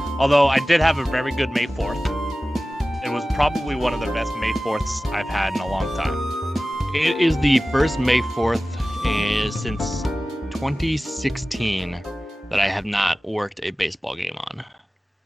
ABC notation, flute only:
X:1
M:4/4
L:1/8
Q:1/4=120
K:Cdor
V:1 name="Flute"
c' z c' b a2 z b | c' b a g4 b | c'4 b3 d' | e'2 c'2 a g f b |
c'2 z d'4 z | z8 | z8 |]